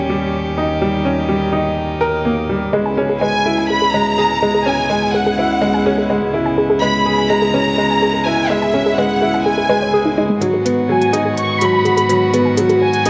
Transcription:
Already playing: D#2 D#3 G3 C#4 G4
0.09 G3
0.58 D#4
0.82 G3 D#4
1.05 C#4
1.29 G3
1.52 D#4
2.01 A#4
2.25 A#3
2.49 G3
2.73 C#2 C#3 G#3 B3 E4 G#4
2.86 G#5
2.97 C#4 G#4
3.09 G#4
3.21 G#3 B4 G#5
3.46 E4 G#4
3.58 G#5
3.69 G#4 B5
3.82 G#4
3.94 G#3 B4 A#5
4.18 G#4
4.30 G#5
4.42 G#3 G#4
4.54 G#4
4.66 C#4 B4 G#5
4.90 G#3 G#4
5.02 G#5
5.13 G#4 F#5
5.26 G#4
5.38 E4 B4
5.62 G#3 G#4
5.74 G#5
5.86 C#4 G#4
5.98 G#4
6.10 G#3 B4
6.33 E4 G#4
6.46 G#5
6.58 G#4
6.70 G#4
6.82 G#3 B4 B5
7.06 G#4
7.18 G#5
7.29 G#3 G#4 A#5
7.42 G#4
7.54 C#4 B4
7.78 G#3 G#4
7.90 G#5
8.02 G#4
8.14 G#4
8.25 E4 B4 G#5
8.49 G#3 G#4 E5
8.62 G#5
8.74 C#4 G#4
8.86 G#4
8.97 G#3 B4 F#5
9.22 E4 G#4
9.34 G#5
9.45 G#4 G#5
9.58 G#4
9.69 G#3 B4
9.82 C#5
9.93 G#4
10.05 D#4
10.18 G#3 D#4
10.30 G#3
10.41 G#2 D#3 F#3 B3 F#4 G#4, closed hi-hat
10.54 G#4
10.65 B3 B4, closed hi-hat
10.89 F#3 G#4 G#5
11.01 G#5, closed hi-hat
11.13 D#4 G#4, closed hi-hat
11.25 G#4
11.37 B4 C#6, closed hi-hat
11.61 F#3 G#4 B5, closed hi-hat
11.73 G#5
11.85 F#4 G#4, closed hi-hat
11.97 G#4, closed hi-hat
12.09 F#3 B4, closed hi-hat
12.33 B3 G#4, closed hi-hat
12.45 G#5
12.57 F#3 G#4, closed hi-hat
12.69 G#4, closed hi-hat
12.81 B4 G#5
12.93 closed hi-hat
13.06 D#4 G#4, closed hi-hat

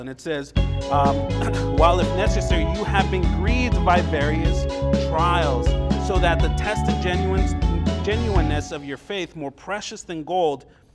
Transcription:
0.56 F#1 F#2 C#3 F#3 C#4 F#4 G#4 C#5, kick, closed hi-hat
0.68 F#3 C#4 F#4 G#4
0.81 G#4 B4, closed hi-hat
0.93 F#1
1.05 F#4 A4, snare, closed hi-hat
1.28 G#1 F#3 C#4 E4 F#4 G#4 B4, closed hi-hat
1.54 closed hi-hat
1.77 G#1 F#3 C#4 E4 F#4 G#4 C#5, kick, closed hi-hat
2.01 F#3 C#4 E4 F#4 G#4 C#5, snare, closed hi-hat
2.25 B1 F#3 C#4 D4 F#4 G#4 E5, kick, closed hi-hat
2.49 C#2 C#3 G#3 B3 E4 G#4 B4, kick, closed hi-hat
2.61 B3 E4 G#4
2.75 F#4 A4, closed hi-hat
2.87 C#2
2.99 E4 G#4, snare, closed hi-hat
3.23 E2 G#3 B3 D4 E4 F#4 G#4, kick, closed hi-hat
3.47 C#4 E4, kick, closed hi-hat
3.70 E2 G#3 B3 E4 G#4, kick, closed hi-hat
3.95 G#3 B3 C#4 E4 G#4, snare, closed hi-hat
4.19 B1 G#3 B3 D4 E4 F#4 G#4, closed hi-hat
4.44 C#2 C#3 F#3 C#4 F#4 G#4 C#5, kick, closed hi-hat
4.56 C#4 F#4 G#4
4.69 G#4 B4, closed hi-hat
4.82 C#2
4.93 F#4 A4, snare, closed hi-hat
5.17 C#2 F#3 C#4 E4 F#4 G#4 B4, closed hi-hat
5.21 G#4
5.42 closed hi-hat
5.65 C#2 F#3 C#4 E4 F#4 G#4 C#5, kick, closed hi-hat
5.89 F#3 C#4 E4 F#4 G#4 F#5, snare, closed hi-hat
6.14 C#2 F#3 C#4 D4 F#4 G#4, kick, closed hi-hat
6.28 E5
6.39 D2 D3 F#3 A3 C#4 F#4 B4 F#5, kick, closed hi-hat
6.51 A3 C#4 F#4
6.64 F#4 A4, closed hi-hat
6.77 D2
6.88 D4 G#4, snare, closed hi-hat
7.12 E2 F#3 A3 C#4 D4 F#4, closed hi-hat
7.37 D4 F#4, kick, closed hi-hat
7.61 E2 F#3 A3 C#4 F#4 A4, kick, closed hi-hat
7.86 F#3 A3 C#4 E4 F#4, snare, closed hi-hat
8.10 E1 F#3 A3 C#4 D4 F#4, open hi-hat
8.35 F#1 F#2 C#3 F#3 A#3 C#4 F#4 F#5, kick, crash

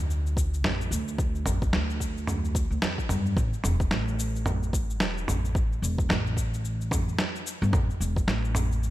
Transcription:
Already playing: D2
0.11 shaker
0.27 shaker
0.37 kick, shaker
0.54 shaker
0.64 A1, snare, mid tom, shaker
0.81 shaker
0.91 D2, shaker
1.08 shaker
1.19 kick, shaker
1.35 shaker
1.46 A1, mid tom, shaker
1.62 kick, shaker
1.73 D2, snare, shaker
1.90 shaker
2.00 kick, shaker
2.18 shaker
2.27 mid tom, shaker
2.45 shaker
2.55 kick, shaker
2.71 D2, shaker
2.82 F2, snare, shaker
2.98 kick, shaker
3.09 G2, mid tom, shaker
3.26 shaker
3.36 A1, kick, shaker
3.53 shaker
3.64 E1, mid tom, shaker
3.80 kick, shaker
3.91 A1, snare, shaker
4.08 shaker
4.19 shaker
4.36 shaker
4.46 mid tom, shaker
4.63 shaker
4.73 kick, shaker
4.90 shaker
5.00 E1, snare, shaker
5.18 shaker
5.28 A1, mid tom, shaker
5.45 shaker
5.55 kick, shaker
5.73 shaker
5.82 E1, shaker
5.98 kick, shaker
6.09 A1, snare, mid tom, shaker
6.27 shaker
6.37 kick, shaker
6.54 shaker
6.65 shaker
6.81 shaker
6.91 kick, mid tom, shaker
7.09 shaker
7.19 snare, shaker
7.36 shaker
7.47 shaker
7.62 G1, shaker
7.73 A1, kick, mid tom, shaker
7.90 shaker
8.00 E1, shaker
8.16 kick, shaker
8.27 A1, snare, shaker
8.45 shaker
8.55 mid tom, shaker
8.72 shaker
8.83 shaker

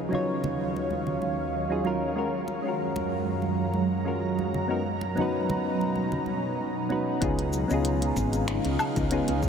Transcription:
Already playing: D#2 D#3 F#3 C#5 F5
0.09 F#3 C#4 D#4, low conga
0.13 F4 C#5
0.44 muted conga, high conga, low conga
0.76 muted conga
0.90 high conga
1.07 low conga
1.22 high conga
1.69 F#3 C#4 D#4 F4 G#4
1.84 F#3 C#4 D#4 F4 A#4, high conga
2.15 F#2 G#3 C#4 F4 F#4 A#4 A#5
2.48 muted conga
2.62 G#3 C#4 F4
2.67 F#4 A#4
2.96 muted conga, high conga
3.42 high conga
3.74 high conga
4.05 G#3 C#4 F4 F#4 A#4
4.39 high conga
4.54 low conga
4.68 B2 B3 C#4 D#4 F#4 A#4
5.01 muted conga
5.15 B3 C#4 D#4, low conga
5.20 F#4 B4
5.49 muted conga, high conga, low conga
5.81 muted conga
5.95 high conga
6.12 low conga
6.26 high conga
6.89 B3 C#4 D#4 F#4 B4, high conga
7.21 C#2 C#3 G#3 B3 C#4 D#4 F4 G#4 F5, kick, closed hi-hat, cabasa
7.39 closed hi-hat
7.53 cabasa
7.68 C#2 B3 C#4 D#4, cabasa
7.72 F4 G#4
7.85 closed hi-hat, cabasa
8.02 closed hi-hat
8.16 G#1, kick, cabasa
8.33 closed hi-hat, cabasa
8.48 finger snap, closed hi-hat
8.65 C#2, closed hi-hat
8.79 cabasa, low woodblock
8.96 C#2, kick, closed hi-hat, cabasa
9.10 B3 C#4 D#4 F4 G#4, closed hi-hat, cabasa
9.28 C#2, closed hi-hat
9.43 kick, cabasa

